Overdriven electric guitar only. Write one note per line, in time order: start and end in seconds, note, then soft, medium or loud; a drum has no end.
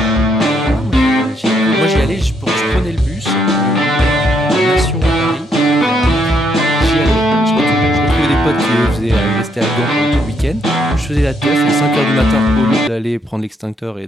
0.00 0.41 A2 loud
0.00 0.42 A3 loud
0.41 0.67 D3 loud
0.41 0.68 D4 loud
0.67 0.89 A2 medium
0.93 1.19 C3 medium
0.93 1.19 C4 loud
1.21 muted overdriven electric guitar stroke medium
1.46 1.71 A2 loud
1.46 1.71 A3 loud
1.72 1.96 G3 loud
1.72 1.97 G4 loud
1.97 2.17 A2 medium
2.48 2.73 A2 loud
2.48 2.73 A3 loud
2.76 muted overdriven electric guitar stroke medium
3.26 3.76 G2 loud
3.26 3.76 G3 loud
3.76 4.00 D3 medium
3.76 4.01 D4 loud
4.01 4.51 D3 medium
4.01 4.52 D4 loud
4.54 4.78 F#3 medium
4.54 4.78 F#4 loud
4.78 4.98 D3 medium
5.04 5.29 E3 medium
5.04 5.29 E4 loud
5.30 muted overdriven electric guitar stroke medium
5.55 5.79 D3 loud
5.55 5.80 D4 loud
5.81 6.05 B3 loud
5.81 6.06 B4 loud
6.07 6.56 E3 medium
6.07 6.57 E4 loud
6.58 6.82 D3 loud
6.58 6.82 D4 loud
6.82 7.07 E3 loud
6.82 7.07 E4 loud
7.08 7.58 A3 medium
7.08 7.58 A4 loud
7.58 8.09 D3 loud
7.58 8.09 D4 loud
8.09 8.60 E2 medium
8.09 8.61 E3 loud
8.61 8.86 A2 medium
8.61 8.86 A3 loud
8.87 9.08 E2 medium
9.12 9.37 G2 medium
9.12 9.38 G3 loud
9.38 muted overdriven electric guitar stroke medium
9.62 9.88 E2 medium
9.62 9.89 E3 loud
9.87 10.13 D3 medium
9.87 10.14 D4 loud
10.14 10.35 E2 medium
10.64 10.89 E2 loud
10.64 10.91 E3 loud
10.90 muted overdriven electric guitar stroke medium
11.42 11.93 D3 medium
11.42 11.94 D4 loud
11.94 12.19 A2 medium
11.94 12.20 A3 loud
12.20 12.71 A2 medium
12.20 12.71 A3 loud
12.71 12.87 D3 medium
12.71 12.87 D4 medium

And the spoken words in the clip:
Euh, ah non, moi, j'y moi, allais, je, je prenais le bus le, le- à, à Nation à Paris, vers à midi. J'y allais, je, je retrouvais des potes qui, eux, faisaient, euh, restaient à Gand pendant tout le week-end. Je faisais la teuf et à 5h du matin, au lieu d'aller prendre l'extincteur et